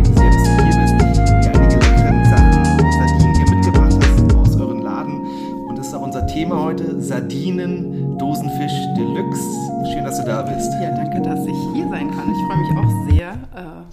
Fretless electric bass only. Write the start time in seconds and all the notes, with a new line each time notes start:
Already playing: F1
0.17 A#1
1.14 G#1
1.54 A#1
2.09 A#1
2.37 D#2
3.35 D#2
3.47 F#2
3.90 F#2
4.17 D#2
4.45 G#1